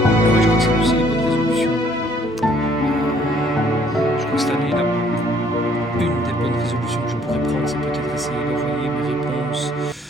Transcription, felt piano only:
\new Staff \with { instrumentName = "Felt piano" } { \time 3/4 \key d \major \tempo 4 = 75 << { fis''4 e''4. r8 | a''4. fis''8 e''4 | d''2. | <d, d d' fis' a' d'' fis''>2. | } \\ { a,8 e8 b8 e'8 b'8 e'8 | d,8 cis'8 <fis' a'>8 a,8 <fis' a'>8 cis'8 | bes,,8 d'8 <f' bes'>8 f,8 <f' bes'>8 d'8 | r2. | } >> }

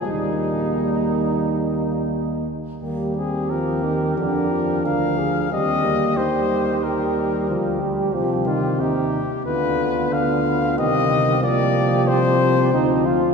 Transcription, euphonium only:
\new Staff \with { instrumentName = "Euphonium" } { \clef bass \time 4/4 \key ees \major \tempo 4 = 91 g2.~ g8 r8 | g4 f8 ees8 d8 f4. | g4 ees2 f8 g8 | f8 ees8 c8 r8 d2 |
ees4 f2 f4 | }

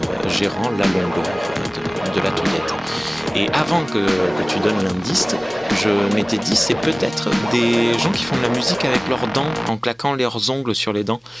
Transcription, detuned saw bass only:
\new Staff \with { instrumentName = "Detuned saw bass" } { \clef bass \time 4/4 \key ees \minor \tempo 4 = 148 r8. f,,8 r2 r8 ees,,16~ | ees,,8. r8 ges,,8 r4 ees,,4~ ees,,16 | r8. f,,8 r2 r8 ees,,16~ | ees,,8. r2. r16 |
r8. f,,8 r2 r8 ees,,16~ | ees,,8. r4 r16 f,,4 f,,8 bes,,8 | }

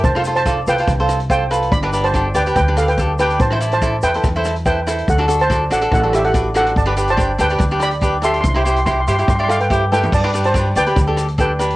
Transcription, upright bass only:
\new Staff \with { instrumentName = "Upright bass" } { \clef bass \time 4/4 \key g \mixolydian \tempo 4 = 143 f,,4. c,8 c,2 | g,,4. d,8 d,2 | a,,4. e,8 e,2 | d,4. a,,8 a,,2 |
g,,4. d,8 d,2 | c,4. g,8 g,2 | g,4. d,8 d,2 | }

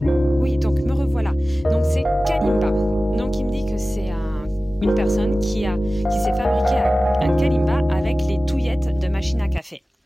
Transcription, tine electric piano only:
\new Staff \with { instrumentName = "Tine electric piano" } { \time 6/8 \key des \major \tempo 4. = 50 << { r2 <bes' ees''>8 <c'' f''>16 <ees'' aes''>16~ | <ees'' aes''>16 r2 r8. | r4. <c'' f''>16 <c'' ges''>16 <bes' ees'' aes''>16 <c'' f'' ges''>16 <c'' ees'' ges''>16 <ees'' aes''>16~ | <ees'' aes''>16 r2 r8. | } \\ { <des des' ees' f' c''>2. | <aes ees' ges' bes' c''>2. | <aes ees' ges' bes' c''>2. | <ees des' ees' f' c''>2. | } >> }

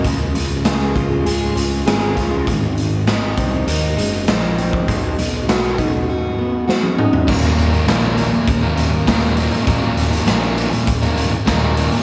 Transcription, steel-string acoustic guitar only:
\new Staff \with { instrumentName = "Steel-string acoustic guitar" } { \time 4/4 \key ees \minor \tempo 4 = 100 des4 aes'8 f'8 aes'8 des'8 aes'8 f'8 | aes,4 ees'8 c'8 ees'8 aes8 ees'8 c'8 | b,4 fis'8 dis'8 fis'8 b8 fis'8 dis'8 | r1 |
r1 | }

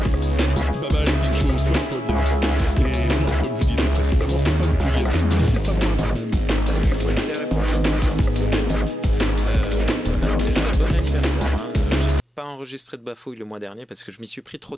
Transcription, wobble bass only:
\new Staff \with { instrumentName = "Wobble bass" } { \clef bass \time 4/4 \key cis \dorian \tempo 4 = 177 r4. cis,8 r2 | r2 cis,2 | r4. cis,8 r2 | r2 cis,4 r4 |
r4. gis,,8 r2 | r2 gis,,2 | r4. gis,,8 r2 | r2 gis,,8 r8 gis,,4 |
r4. cis,8 r2 | }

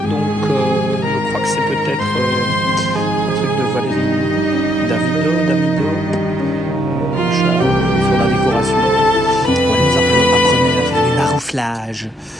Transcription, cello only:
\new Staff \with { instrumentName = "Cello" } { \clef bass \time 4/4 \key aes \major \tempo 4 = 63 ees8 f8 ees4 ees8 f4. | ees8 g8 f4 ees4 des8 f8 | \key c \major e4 d8 c8 d2 | }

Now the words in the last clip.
Donc euh, je crois que c'est peut-être euh, un truc de Valérie Davido, Damido, euh, machin, euh, sur la décoration où elle nous appre- apprenait à faire du marouflage.